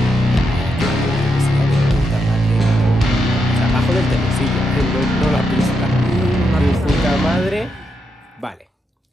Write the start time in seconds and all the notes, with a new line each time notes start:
Already playing: B0 B1
0.37 E1 E2, kick
0.80 C#1 C#2, snare, open hi-hat
1.71 snare
1.91 A1 A2, kick, open hi-hat
2.60 snare
2.80 floor tom
3.01 B0 B1 F#2, kick, crash
3.05 B2
3.69 kick, crash
3.91 crash
4.13 kick, crash
4.46 crash
4.80 kick, crash
5.02 crash
5.23 kick, crash
5.59 snare
5.91 high tom
6.13 mid tom
6.34 mid tom
6.69 floor tom
6.88 B0 B1 F#2 B2, kick, snare, crash